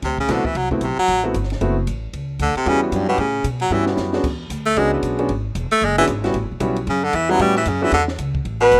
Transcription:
0.02 D2 C3, kick, snare, ride
0.18 C#3, kick
0.28 B1 D3 A3 B3 C4 E4 F#4, kick, snare, hi-hat pedal, ride
0.44 E3, muted upright bass stroke, kick
0.55 C2 F#3, kick, ride
0.71 A2 A3 B3 C4 E4 F#4, kick
0.81 B1 C3, kick, hi-hat pedal, ride
0.98 F#3, muted upright bass stroke
1.08 A1, kick, ride
1.24 A3 B3 C4 E4 F#4
1.34 G1, kick, hi-hat pedal, ride
1.43 snare
1.50 snare, ride
1.61 F#1 A3 B3 C4 E4 F#4, kick, ride
1.87 A1, kick, hi-hat pedal, ride
2.13 C#2, kick, ride
2.39 D2 D3, kick, hi-hat pedal, ride
2.55 C3, muted upright bass stroke, ride
2.66 E2 C#3 G3 B3 C#4 E4 F#4, kick, ride
2.82 E2
2.92 F#2 G2, kick, hi-hat pedal, ride
3.08 B2 G3 B3 C#4 E4 G4
3.18 A2 C#3, kick, ride
3.44 B2, kick, hi-hat pedal, ride
3.60 F#3, ride
3.70 G2 E3 G3 B3 C#4 E4 F#4
3.86 B2, snare
3.97 F#2, snare, hi-hat pedal
4.13 G#3 B3 C#4 D4 F#4, snare
4.23 E2, kick, crash
4.50 D2, kick, hi-hat pedal, ride
4.66 A3
4.76 C#2 G#3 B3 C#4 D4 F#4, kick, ride
4.93 E3
5.03 B1, kick, hi-hat pedal, ride
5.19 G#3 B3 C#4 D4 F#4, ride
5.29 G#1, kick, ride
5.55 E1, kick, hi-hat pedal, ride
5.71 A3, ride
5.81 F#1 G#3, kick, ride
5.98 E3 G#3 B3 C#4 D4 F#4
6.07 G#1, kick, hi-hat pedal, ride
6.24 G3 B3 C#4 E4 F#4, snare, ride
6.34 A1, kick, ride
6.43 G1
6.51 E1
6.60 B1 G3 B3 C#4 E4 F#4, kick, hi-hat pedal, ride
6.76 ride
6.87 F#2 C#3, kick, ride
7.04 D3
7.13 E2 E3, kick, hi-hat pedal, ride
7.29 F#3 G3 B3 C#4 E4 F#4
7.39 A2 G3 B3 C#4 E4 F#4, kick, ride
7.55 E3, snare
7.65 F#2 C#3, kick, hi-hat pedal, ride
7.81 E3 G#3 B3 C#4 D4 F#4
7.92 E2 D3, kick, ride
8.08 snare
8.19 C#2, kick, hi-hat pedal, ride
8.35 kick
8.45 A1, kick, ride
8.60 B2 B4
8.72 F#1, kick, hi-hat pedal, ride

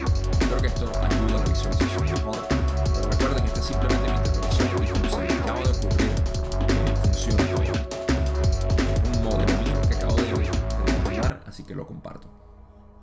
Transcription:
Already playing: F#4 C#5
0.06 F#1 E5, kick, closed hi-hat, tambourine
0.15 closed hi-hat, tambourine
0.24 closed hi-hat
0.33 kick, snare, tambourine
0.41 snare, closed hi-hat, tambourine
0.50 snare
0.59 kick, closed hi-hat
0.68 snare, tambourine
0.76 kick, closed hi-hat, tambourine
0.85 snare
0.94 F#1, closed hi-hat, tambourine
1.02 snare
1.11 snare, closed hi-hat, tambourine
1.29 snare, closed hi-hat, open hi-hat
1.37 closed hi-hat, tambourine
1.46 kick, closed hi-hat, tambourine
1.55 tambourine
1.63 F#1, closed hi-hat
1.72 kick, tambourine
1.81 F#2, snare, closed hi-hat, tambourine
1.90 snare
1.98 kick, closed hi-hat
2.07 snare, tambourine
2.16 kick, snare, closed hi-hat, tambourine
2.33 snare, closed hi-hat, tambourine
2.42 snare
2.51 C#2, snare, closed hi-hat, tambourine
2.59 kick, snare
2.68 snare, open hi-hat
2.77 closed hi-hat, tambourine
2.86 F#1, kick, closed hi-hat, tambourine
2.94 closed hi-hat, tambourine
3.03 closed hi-hat
3.12 kick, snare, tambourine
3.20 snare, closed hi-hat, tambourine
3.29 snare
3.38 kick, closed hi-hat
3.47 snare, tambourine
3.55 kick, closed hi-hat, tambourine
3.64 snare
3.73 F#1, closed hi-hat, tambourine
3.82 snare
3.90 G1, snare, closed hi-hat, tambourine
4.08 snare, closed hi-hat, open hi-hat
4.17 closed hi-hat, tambourine
4.25 kick, closed hi-hat, tambourine
4.34 tambourine
4.43 F#1, snare, closed hi-hat, tambourine
4.51 kick, snare, closed hi-hat, tambourine
4.56 snare, closed hi-hat
4.60 F#2, snare, closed hi-hat, tambourine
4.69 snare
4.77 kick, closed hi-hat
4.86 snare, tambourine
4.95 E1, kick, snare, closed hi-hat, tambourine
5.04 snare
5.12 C#2, closed hi-hat, open hi-hat, tambourine
5.30 snare, closed hi-hat, tambourine
5.38 kick, snare
5.47 closed hi-hat, open hi-hat
5.56 tambourine
5.65 F#1 E5, kick, closed hi-hat, tambourine
5.73 closed hi-hat, tambourine
5.82 closed hi-hat
5.91 kick, snare, tambourine
6.00 snare, closed hi-hat, tambourine
6.08 snare
6.17 kick, closed hi-hat
6.26 snare, tambourine
6.34 kick, closed hi-hat, tambourine
6.43 snare
6.52 F#1, closed hi-hat, tambourine
6.61 snare
6.69 G1, snare, closed hi-hat, tambourine
6.87 snare, closed hi-hat, open hi-hat
6.96 closed hi-hat, tambourine
7.04 kick, closed hi-hat, tambourine
7.13 tambourine
7.22 F#1, closed hi-hat
7.30 kick, tambourine
7.39 F#2, snare, closed hi-hat, tambourine
7.48 snare
7.57 kick, closed hi-hat
7.65 snare, tambourine
7.74 kick, snare, closed hi-hat, tambourine
7.91 snare, closed hi-hat, tambourine
8.00 snare
8.09 C#2, snare, closed hi-hat, tambourine
8.18 kick, snare
8.26 snare, open hi-hat
8.35 closed hi-hat, tambourine
8.44 F#1, kick, closed hi-hat, tambourine
8.52 closed hi-hat, tambourine
8.61 closed hi-hat
8.70 kick, snare, tambourine
8.79 snare, closed hi-hat, tambourine
8.87 snare
8.96 kick, closed hi-hat
9.05 snare, tambourine
9.14 kick, closed hi-hat, tambourine
9.22 snare
9.31 F#1, closed hi-hat, tambourine
9.40 snare
9.48 G1, snare, closed hi-hat, tambourine
9.66 snare, closed hi-hat, open hi-hat
9.75 closed hi-hat, tambourine
9.83 kick, closed hi-hat, tambourine
9.92 tambourine
10.01 F#1, closed hi-hat
10.09 kick, tambourine
10.18 F#2, snare, closed hi-hat, tambourine
10.27 snare
10.36 kick, closed hi-hat
10.44 snare, tambourine
10.53 A1, kick, snare, closed hi-hat, tambourine
10.70 closed hi-hat, open hi-hat, tambourine
10.88 snare, closed hi-hat, tambourine
10.97 kick, snare
11.05 C#2, closed hi-hat, open hi-hat
11.14 tambourine
11.23 F#1 A5, kick, closed hi-hat, tambourine

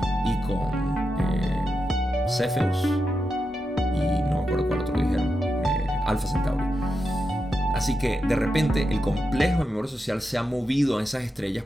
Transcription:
Already playing: F#3 A3 C#4 F#5
0.03 F#1 A5
0.26 F#5
0.73 C#4
0.96 A3
1.20 F#1 F#3
1.43 A5
1.67 F#5
1.90 B1 F#5
2.13 D5
2.25 B2
2.60 F#2 F#4
2.84 D4
3.07 B3
3.31 F#5
3.54 D5
3.77 B1 F#5
4.01 D5
4.48 F#4
4.71 D4
4.95 B1 B3
5.18 F#5
5.30 F#2
5.42 D5
5.47 B1
5.65 F#1 A5
5.88 F#5
6.35 F#1 C#4
6.59 A3
6.82 F#3
7.05 A5
7.29 A2 F#5
7.41 F#1
7.52 F#1 A5
7.76 F#5
8.23 C#4
8.46 A3
8.70 F#1 F#3
8.93 A5
9.17 F#5
9.40 B1 F#5

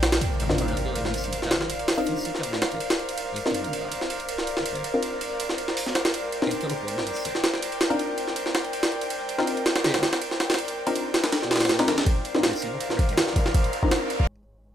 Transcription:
Already playing: A#1 C4 D4 D#4 F4 A#4 D5 G5
0.03 snare, ride
0.12 snare, ride
0.21 A#4 C5 D5 F5, ride, impact
0.40 ride
0.49 C4 D4 D#4 F4 A#4, snare
0.58 ride
0.68 ride
0.77 ride
0.96 ride
1.05 snare
1.14 ride
1.24 ride
1.33 ride
1.42 snare
1.51 snare, ride
1.61 snare
1.70 ride
1.79 ride
1.88 snare, ride
1.98 C4 D4 D#4 F4 A#4, ride
2.07 ride
2.25 ride
2.35 snare
2.43 ride
2.53 snare
2.62 snare, ride
2.72 ride
2.80 ride
2.90 snare, ride
2.99 ride
3.09 ride
3.18 ride
3.36 ride
3.46 C4 D4 D#4 F4 A#4, snare
3.54 ride
3.64 ride
3.73 ride
3.92 ride
4.01 snare
4.10 ride
4.20 ride
4.29 ride
4.38 snare
4.47 ride
4.57 snare
4.66 ride
4.75 ride
4.84 ride
4.94 C4 D4 D#4 F4 A#4
5.03 ride
5.21 ride
5.40 ride
5.49 snare
5.58 ride
5.68 snare
5.77 open hi-hat
5.86 snare
5.95 snare, ride
6.05 snare, ride
6.14 G5, ride
6.32 ride
6.42 C4 D4 D#4 F4 A#4, snare
6.51 ride
6.61 ride
6.70 ride
6.88 ride
6.98 snare
7.07 ride
7.16 ride
7.25 ride
7.35 snare
7.44 snare, ride
7.54 snare
7.62 ride
7.72 ride
7.81 snare, ride
7.90 C4 D4 D#4 F4 A#4, ride
7.99 ride
8.18 ride
8.28 snare
8.36 ride
8.46 snare
8.55 snare, ride
8.64 ride
8.73 ride
8.83 snare, ride
8.92 ride
9.01 ride
9.10 ride
9.29 ride
9.38 C4 D4 D#4 F4 A#4, snare
9.47 ride
9.57 ride
9.66 snare, ride
9.76 snare, ride
9.84 snare, ride
9.94 snare, ride
10.03 snare, ride
10.13 snare, ride
10.22 ride
10.31 snare
10.40 snare, ride
10.50 snare, ride
10.54 snare, ride
10.58 ride
10.68 ride
10.87 C4 D4 D#4 F4 A#4, ride
10.96 ride
11.14 snare, ride
11.24 snare, ride
11.32 snare, ride
11.42 snare
11.51 snare, ride
11.56 snare, ride
11.61 snare, ride
11.65 snare, ride
11.69 snare, ride
11.79 C4 D4 D#4 F4 A#4, snare, ride
11.88 snare, ride
11.98 snare, ride
12.06 A#4 C5 D5 F5, kick, ride, riser
12.25 ride
12.35 C4 D4 D#4 F4 A#4, snare
12.43 snare, ride
12.53 ride
12.62 ride
12.80 ride
12.90 snare
12.99 kick, ride
13.09 ride
13.18 snare, ride
13.27 snare
13.36 kick, ride
13.46 snare
13.54 kick, ride
13.64 ride
13.73 ride
13.83 C4 D4 D#4 F4 A#4, kick
13.91 snare, ride
14.10 ride
14.20 kick

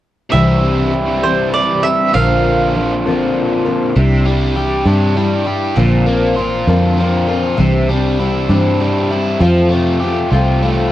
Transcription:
0.32 C2 C3 E3 G3 C4 D4 E4 G4 E5
0.92 G3 C4 D4 G4
1.23 C3 E3 G3 C4 D4 G4 C5
1.54 D5
1.83 G3 C4 D4 G4 E5
2.13 A#1 A#2 D3 F3 A#3 C4 D4 F4 A#4 F5
2.75 F3 C4 D4 A#4
3.06 A#2 D3 F3 C4 D4 A#4
3.65 F3 C4 D4 A#4
3.96 C2 C3 G3 D4 E4 G4
4.24 G3 D4 E4 G4
4.56 G3 D4 E4 G4
4.85 G2 C3 G3 D4 E4 G4
5.14 G3 D4 E4 G4
5.44 D4 E4 G4
5.76 A#1 A#2 D3 F3 C4 D4 A#4
6.06 F3 A#3 C4 D4 A#4
6.36 F3 C4 D4 F4 A#4
6.67 F2 A#2 D3 F3 C4 D4 A#4
6.97 F3 A#3 C4 D4 A#4
7.28 F3 C4 D4 F4 A#4
7.57 C2 C3 E3 G3 C4 D4 G4
7.88 G3 C4 D4 G4
8.19 G3 C4 D4 E4 G4
8.49 G2 C3 E3 G3 C4 D4 G4
8.79 G3 C4 D4 G4
9.11 G3 C4 D4 E4 G4
9.40 F2 F3 A3 C4 F4 G4
9.69 A3 C4 F4 G4
10.02 A3 C4 F4 G4
10.31 C2 F3 A3 C4 F4 G4
10.62 A3 C4 F4 G4

